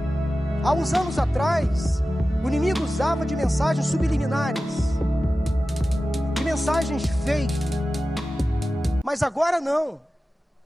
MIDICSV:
0, 0, Header, 1, 5, 480
1, 0, Start_track
1, 0, Tempo, 451128
1, 52, Time_signature, 4, 2, 24, 8
1, 9594, End_track
2, 0, Start_track
2, 0, Title_t, "Analog synth pad"
2, 0, Program_c, 0, 89
2, 0, Note_on_c, 0, 52, 79
2, 0, Note_on_c, 0, 61, 71
2, 0, Note_on_c, 0, 76, 88
2, 53, Note_on_c, 0, 66, 74
2, 1934, Note_off_c, 0, 52, 0
2, 1934, Note_off_c, 0, 61, 0
2, 1934, Note_off_c, 0, 76, 0
2, 1953, Note_off_c, 0, 66, 0
2, 1973, Note_on_c, 0, 54, 82
2, 1973, Note_on_c, 0, 62, 71
2, 1973, Note_on_c, 0, 69, 72
2, 1973, Note_on_c, 0, 76, 84
2, 5774, Note_off_c, 0, 54, 0
2, 5774, Note_off_c, 0, 62, 0
2, 5774, Note_off_c, 0, 69, 0
2, 5813, Note_on_c, 0, 52, 78
2, 5813, Note_on_c, 0, 61, 74
2, 5813, Note_on_c, 0, 68, 70
2, 7690, Note_off_c, 0, 76, 0
2, 7732, Note_on_c, 0, 78, 88
2, 9594, Note_off_c, 0, 52, 0
2, 9594, Note_off_c, 0, 61, 0
2, 9594, Note_off_c, 0, 68, 0
2, 9594, Note_off_c, 0, 78, 0
2, 9594, End_track
3, 0, Start_track
3, 0, Title_t, "Tine electric piano"
3, 0, Program_c, 1, 4
3, 0, Control_c, 1, 64, 127
3, 0, Note_on_c, 1, 49, 86
3, 0, Note_on_c, 1, 52, 81
3, 0, Note_on_c, 1, 56, 87
3, 0, Note_on_c, 1, 61, 86
3, 0, Note_on_c, 1, 64, 102
3, 54, Note_off_c, 1, 49, 0
3, 54, Note_on_c, 1, 49, 94
3, 277, Note_off_c, 1, 52, 0
3, 290, Note_on_c, 1, 52, 76
3, 292, Note_off_c, 1, 64, 0
3, 518, Note_off_c, 1, 56, 0
3, 531, Note_on_c, 1, 56, 87
3, 773, Note_off_c, 1, 61, 0
3, 773, Note_on_c, 1, 61, 83
3, 1013, Note_on_c, 1, 64, 93
3, 1253, Note_off_c, 1, 49, 0
3, 1479, Note_off_c, 1, 56, 0
3, 1491, Note_off_c, 1, 52, 0
3, 1492, Note_on_c, 1, 56, 89
3, 1732, Note_on_c, 1, 52, 82
3, 1971, Note_on_c, 1, 50, 100
3, 1972, Note_off_c, 1, 52, 0
3, 1972, Note_off_c, 1, 56, 0
3, 1973, Note_off_c, 1, 61, 0
3, 1973, Note_off_c, 1, 64, 0
3, 1986, Control_c, 1, 64, 0
3, 2169, Control_c, 1, 64, 127
3, 2208, Note_on_c, 1, 54, 81
3, 2450, Note_on_c, 1, 57, 96
3, 2693, Note_on_c, 1, 62, 79
3, 2931, Note_on_c, 1, 64, 105
3, 3171, Note_off_c, 1, 50, 0
3, 3399, Note_off_c, 1, 57, 0
3, 3410, Note_off_c, 1, 54, 0
3, 3412, Note_on_c, 1, 57, 89
3, 3651, Note_on_c, 1, 54, 81
3, 3892, Note_off_c, 1, 62, 0
3, 3892, Note_on_c, 1, 50, 92
3, 4122, Note_off_c, 1, 54, 0
3, 4131, Note_off_c, 1, 64, 0
3, 4135, Note_on_c, 1, 54, 82
3, 4360, Note_off_c, 1, 57, 0
3, 4373, Note_on_c, 1, 57, 91
3, 4610, Note_on_c, 1, 62, 90
3, 4854, Note_on_c, 1, 64, 103
3, 5092, Note_off_c, 1, 50, 0
3, 5323, Note_off_c, 1, 57, 0
3, 5333, Note_off_c, 1, 54, 0
3, 5336, Note_on_c, 1, 57, 90
3, 5574, Note_on_c, 1, 54, 75
3, 5811, Note_off_c, 1, 62, 0
3, 5812, Note_on_c, 1, 49, 81
3, 5813, Note_off_c, 1, 54, 0
3, 5813, Note_off_c, 1, 64, 0
3, 5814, Note_off_c, 1, 57, 0
3, 5823, Control_c, 1, 64, 0
3, 6003, Control_c, 1, 64, 127
3, 6052, Note_on_c, 1, 52, 84
3, 6294, Note_on_c, 1, 56, 90
3, 6531, Note_on_c, 1, 61, 83
3, 6772, Note_on_c, 1, 64, 104
3, 7012, Note_off_c, 1, 49, 0
3, 7237, Note_off_c, 1, 56, 0
3, 7250, Note_on_c, 1, 56, 83
3, 7252, Note_off_c, 1, 52, 0
3, 7492, Note_on_c, 1, 52, 78
3, 7732, Note_off_c, 1, 61, 0
3, 7734, Note_on_c, 1, 49, 98
3, 7956, Note_off_c, 1, 52, 0
3, 7969, Note_on_c, 1, 52, 78
3, 7972, Note_off_c, 1, 64, 0
3, 8198, Note_off_c, 1, 56, 0
3, 8210, Note_on_c, 1, 56, 88
3, 8453, Note_on_c, 1, 61, 81
3, 8692, Note_on_c, 1, 64, 93
3, 8933, Note_off_c, 1, 49, 0
3, 9158, Note_off_c, 1, 56, 0
3, 9170, Note_off_c, 1, 52, 0
3, 9171, Note_on_c, 1, 56, 87
3, 9412, Note_on_c, 1, 52, 81
3, 9594, Note_off_c, 1, 52, 0
3, 9594, Note_off_c, 1, 56, 0
3, 9594, Note_off_c, 1, 61, 0
3, 9594, Note_off_c, 1, 64, 0
3, 9594, End_track
4, 0, Start_track
4, 0, Title_t, "808-style bass"
4, 0, Program_c, 2, 38
4, 0, Note_on_c, 2, 37, 105
4, 1209, Note_off_c, 2, 37, 0
4, 1251, Note_on_c, 2, 44, 110
4, 1620, Note_on_c, 2, 40, 99
4, 1636, Note_off_c, 2, 44, 0
4, 1727, Note_off_c, 2, 40, 0
4, 1731, Note_on_c, 2, 37, 104
4, 1962, Note_off_c, 2, 37, 0
4, 1972, Note_on_c, 2, 38, 110
4, 2325, Note_off_c, 2, 38, 0
4, 2339, Note_on_c, 2, 38, 103
4, 3609, Note_off_c, 2, 38, 0
4, 3652, Note_on_c, 2, 50, 107
4, 4235, Note_off_c, 2, 50, 0
4, 4259, Note_on_c, 2, 45, 103
4, 4720, Note_off_c, 2, 45, 0
4, 5091, Note_on_c, 2, 38, 106
4, 5322, Note_off_c, 2, 38, 0
4, 5332, Note_on_c, 2, 50, 103
4, 5562, Note_off_c, 2, 50, 0
4, 5571, Note_on_c, 2, 38, 107
4, 5802, Note_off_c, 2, 38, 0
4, 5812, Note_on_c, 2, 37, 113
4, 6164, Note_off_c, 2, 37, 0
4, 6178, Note_on_c, 2, 37, 105
4, 7449, Note_off_c, 2, 37, 0
4, 7490, Note_on_c, 2, 37, 107
4, 8889, Note_off_c, 2, 37, 0
4, 8931, Note_on_c, 2, 44, 112
4, 9299, Note_on_c, 2, 40, 99
4, 9315, Note_off_c, 2, 44, 0
4, 9406, Note_off_c, 2, 40, 0
4, 9411, Note_on_c, 2, 37, 104
4, 9594, Note_off_c, 2, 37, 0
4, 9594, End_track
5, 0, Start_track
5, 0, Title_t, "Drums"
5, 1013, Note_on_c, 9, 38, 111
5, 1020, Note_on_c, 9, 39, 91
5, 1119, Note_off_c, 9, 38, 0
5, 1126, Note_off_c, 9, 39, 0
5, 1251, Note_on_c, 9, 36, 99
5, 1358, Note_off_c, 9, 36, 0
5, 1731, Note_on_c, 9, 36, 97
5, 1838, Note_off_c, 9, 36, 0
5, 1972, Note_on_c, 9, 36, 112
5, 2079, Note_off_c, 9, 36, 0
5, 2339, Note_on_c, 9, 36, 102
5, 2445, Note_off_c, 9, 36, 0
5, 2933, Note_on_c, 9, 38, 113
5, 2940, Note_on_c, 9, 39, 90
5, 3039, Note_off_c, 9, 38, 0
5, 3046, Note_off_c, 9, 39, 0
5, 3651, Note_on_c, 9, 36, 97
5, 3758, Note_off_c, 9, 36, 0
5, 4259, Note_on_c, 9, 36, 100
5, 4365, Note_off_c, 9, 36, 0
5, 4852, Note_on_c, 9, 38, 115
5, 4859, Note_on_c, 9, 39, 91
5, 4959, Note_off_c, 9, 38, 0
5, 4966, Note_off_c, 9, 39, 0
5, 5091, Note_on_c, 9, 36, 97
5, 5198, Note_off_c, 9, 36, 0
5, 5331, Note_on_c, 9, 36, 95
5, 5438, Note_off_c, 9, 36, 0
5, 5571, Note_on_c, 9, 36, 97
5, 5678, Note_off_c, 9, 36, 0
5, 5812, Note_on_c, 9, 36, 110
5, 5812, Note_on_c, 9, 42, 71
5, 5918, Note_off_c, 9, 36, 0
5, 5918, Note_off_c, 9, 42, 0
5, 6052, Note_on_c, 9, 42, 57
5, 6132, Note_off_c, 9, 42, 0
5, 6132, Note_on_c, 9, 42, 57
5, 6178, Note_on_c, 9, 36, 100
5, 6212, Note_off_c, 9, 42, 0
5, 6212, Note_on_c, 9, 42, 57
5, 6285, Note_off_c, 9, 36, 0
5, 6293, Note_off_c, 9, 42, 0
5, 6293, Note_on_c, 9, 42, 70
5, 6399, Note_off_c, 9, 42, 0
5, 6533, Note_on_c, 9, 42, 72
5, 6639, Note_off_c, 9, 42, 0
5, 6772, Note_on_c, 9, 38, 112
5, 6772, Note_on_c, 9, 42, 85
5, 6780, Note_on_c, 9, 39, 90
5, 6879, Note_off_c, 9, 38, 0
5, 6879, Note_off_c, 9, 42, 0
5, 6886, Note_off_c, 9, 39, 0
5, 7012, Note_on_c, 9, 42, 59
5, 7092, Note_off_c, 9, 42, 0
5, 7092, Note_on_c, 9, 42, 60
5, 7172, Note_off_c, 9, 42, 0
5, 7172, Note_on_c, 9, 42, 56
5, 7253, Note_off_c, 9, 42, 0
5, 7253, Note_on_c, 9, 42, 81
5, 7359, Note_off_c, 9, 42, 0
5, 7491, Note_on_c, 9, 36, 91
5, 7491, Note_on_c, 9, 42, 75
5, 7597, Note_off_c, 9, 36, 0
5, 7597, Note_off_c, 9, 42, 0
5, 7732, Note_on_c, 9, 42, 69
5, 7838, Note_off_c, 9, 42, 0
5, 7971, Note_on_c, 9, 42, 70
5, 7976, Note_on_c, 9, 46, 75
5, 8035, Note_off_c, 9, 42, 0
5, 8035, Note_on_c, 9, 42, 61
5, 8082, Note_off_c, 9, 46, 0
5, 8099, Note_off_c, 9, 42, 0
5, 8099, Note_on_c, 9, 42, 48
5, 8156, Note_off_c, 9, 42, 0
5, 8156, Note_on_c, 9, 42, 41
5, 8213, Note_off_c, 9, 42, 0
5, 8213, Note_on_c, 9, 42, 72
5, 8319, Note_off_c, 9, 42, 0
5, 8452, Note_on_c, 9, 42, 74
5, 8559, Note_off_c, 9, 42, 0
5, 8692, Note_on_c, 9, 38, 116
5, 8692, Note_on_c, 9, 42, 85
5, 8700, Note_on_c, 9, 39, 91
5, 8799, Note_off_c, 9, 38, 0
5, 8799, Note_off_c, 9, 42, 0
5, 8806, Note_off_c, 9, 39, 0
5, 8931, Note_on_c, 9, 36, 98
5, 8932, Note_on_c, 9, 42, 69
5, 9037, Note_off_c, 9, 36, 0
5, 9039, Note_off_c, 9, 42, 0
5, 9172, Note_on_c, 9, 42, 77
5, 9279, Note_off_c, 9, 42, 0
5, 9411, Note_on_c, 9, 36, 92
5, 9411, Note_on_c, 9, 42, 74
5, 9517, Note_off_c, 9, 36, 0
5, 9518, Note_off_c, 9, 42, 0
5, 9594, End_track
0, 0, End_of_file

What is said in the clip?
Há uns anos atrás, o inimigo usava de mensagens subliminares de mensagens fake. Mas agora não.